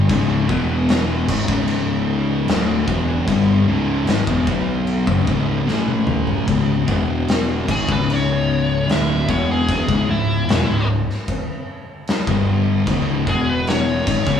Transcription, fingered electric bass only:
0.10 C#1
0.49 E1
1.29 G#1
1.48 C#1
2.48 D1
2.88 E1
3.28 G1
3.68 C#1
4.07 G#1
4.27 E1
4.47 B1
5.07 F#1
5.28 C#1
5.68 A1
6.48 C#1
6.88 E1
7.69 G#1
7.89 C#1
8.89 D1
9.28 E1
9.88 C#1
10.09 C#1
10.50 E1
10.69 C#1
12.27 G1
12.87 C#1
13.27 E1
14.06 G#1
14.26 C#1

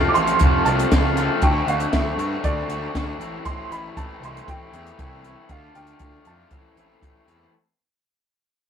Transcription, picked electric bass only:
0.16 A1
0.41 F1
0.65 C2
0.92 C#2
1.42 D2
1.66 D2
1.93 D2
2.17 G2
2.44 D2
2.68 D2
2.94 D2
3.18 A1
3.46 A1
3.70 A1
3.97 A1
4.21 C2
4.48 A1
4.73 E2
4.98 C2
5.49 D2
5.75 D2
5.99 D2
6.26 F2
6.51 A1
6.76 A1
7.01 A1
7.27 E2

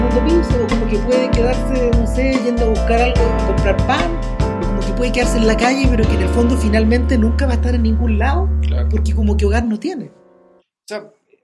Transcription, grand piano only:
Already playing: G3 A#3 C4 D4 A4
1.11 G3 A#3 C4 D4 E4
2.35 A#4 D5
2.58 D5 F5
2.77 C5 E5
3.00 A#4 D5
3.17 G3 A3 B3 E4 A4
3.25 C4
4.40 G3 A3 C4 E4 A4
5.22 G3 A3 C4 E4 A4
6.01 F#3 C4
6.05 D4 F4 A#4

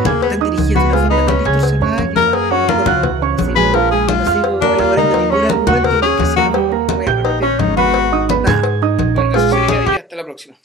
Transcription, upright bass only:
0.05 D#2
0.58 C#2
1.46 C#2
1.80 F2
1.98 F#2
2.86 C#2
3.39 A#1
4.26 F2
4.79 D#2
5.67 D#2
6.19 D#2
7.07 A#1
7.59 G#1
8.47 G#2
8.99 A#1
9.87 D#2

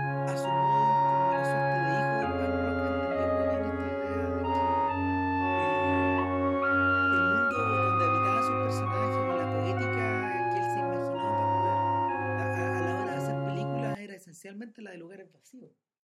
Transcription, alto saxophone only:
0.00 F4
0.90 F4
1.78 F4
2.22 G#4
2.68 G#4
3.57 G#4
4.47 G#4
5.34 F#4
6.20 F#4
7.07 F#4
7.52 F#4
7.96 F#4
8.87 F#4
9.80 F#4
10.70 F4
11.16 F4
11.63 F4
12.11 F#4
12.57 F#4
13.06 F4
13.55 F4

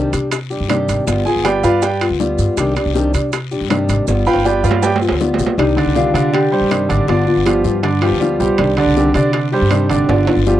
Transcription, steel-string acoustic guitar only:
Already playing: C3 D#3 G3 D4 G4
0.13 G3 D4 G4
0.32 muted steel-string acoustic guitar stroke
0.50 G3 D4 G4
0.69 C3 D#3 G3 D4 G4
1.06 G3 B3 F4
1.26 B3 F4
1.45 G3 B3 F4
1.64 B3 F4
1.83 muted steel-string acoustic guitar stroke
2.01 B3 F4
2.20 G3 B3 F4
2.58 C3 D#3 G3 D4 G4
2.76 G3 D4 G4
2.94 C3 D#3 G3 D4 G4
3.13 G3 D4 G4
3.33 muted steel-string acoustic guitar stroke
3.51 G3 D4 G4
3.69 C3 D#3 G3 D4 G4
4.08 G3 B3 F4
4.27 B3 F4
4.44 G3 B3 F4
4.63 B3 F4
4.82 muted steel-string acoustic guitar stroke
5.01 B3 F4
5.20 G3 B3 F4
5.57 C3 D#3 G3 D4 G4
5.76 D4 G4
5.95 C3 D#3 G3 D4 G4
6.14 G3 D4 G4
6.32 muted steel-string acoustic guitar stroke
6.52 G3 D4 G4
6.70 C3 D#3 G3 D4 G4
7.08 G3 B3 F4
7.27 B3 F4
7.46 G3 B3 F4
7.64 B3 F4
7.83 muted steel-string acoustic guitar stroke
8.01 B3 F4
8.19 G3 B3 F4
8.58 C3 D#3 G3 D4 G4
8.77 G3 D4 G4
8.96 C3 D#3 G3 D4 G4
9.14 G3 D4 G4
9.33 muted steel-string acoustic guitar stroke
9.52 G3 D4 G4
9.70 C3 D#3 G3 D4 G4
10.08 G3 B3 F4
10.27 B3 F4
10.47 G3 B3 F4

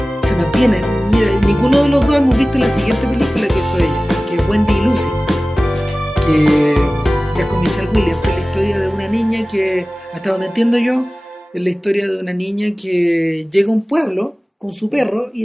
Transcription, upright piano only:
Already playing: C4 E4 G4
0.23 C4 E4 G4
0.54 C4 E4 G4
0.82 C4 E4 G4
1.13 A#3 D4 F4
1.43 A#3 D4 F4
1.73 A#3 D4 F4
2.02 A#3 D4 E4
2.32 C4 E4 G4
2.61 C4 E4 G4
2.90 C4 E4 A#4
3.20 C4 E4 G4
3.50 C4 F4 A4
3.81 C4 F4 A4
4.09 C4 F4 A4
4.38 C4 F4 A4
4.68 C4 F4 A4
4.97 C4 F4 A4
5.27 C4 F4 A4
5.56 A#3 F4 G4
5.63 B3
6.16 B3 F4 G4
6.46 B3 F4 A4
6.75 B3 F4 A4
7.05 B3 F4 G4
7.35 B3 F4 A4
7.66 B3 F4 G4
7.95 B3 F4 A4
8.23 C4 F4 A4

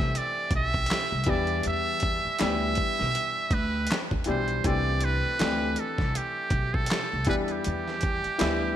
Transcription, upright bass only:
0.00 C2
0.52 B1
1.12 C2
1.27 E2
1.66 E2
2.25 muted upright bass stroke
2.41 D2
3.01 B1
3.52 D2
4.12 E2
4.29 B1
4.65 C2
5.25 muted upright bass stroke
5.41 D2
5.99 C2
6.51 B1
7.13 C2
7.28 E2
7.67 E2
8.25 muted upright bass stroke
8.41 D2

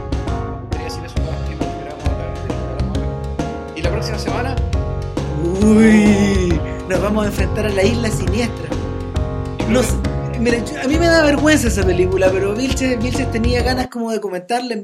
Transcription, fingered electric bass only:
0.12 G#1
0.28 G#1
0.72 G#1
1.17 C#2
1.60 G#1
2.06 F1
2.49 B1
2.80 C2
2.95 C#2
3.38 D#2
3.85 C#2
4.29 E1
4.57 F1
4.73 F#1
5.17 C#2
5.62 A#1
6.06 F#1
6.35 G1
6.51 G#1
6.95 C2
7.24 G#1
7.39 F#1
7.82 F#1
8.12 G1
8.28 G#1
8.73 F1
9.16 F#1
9.61 B1
9.89 C2
10.05 C#2
10.51 G#1
10.95 B1
11.39 E1
11.67 F1
11.82 F#1
12.27 A#1
12.71 G#1
13.00 F#1
13.15 F#1
13.45 G1
13.60 G#1

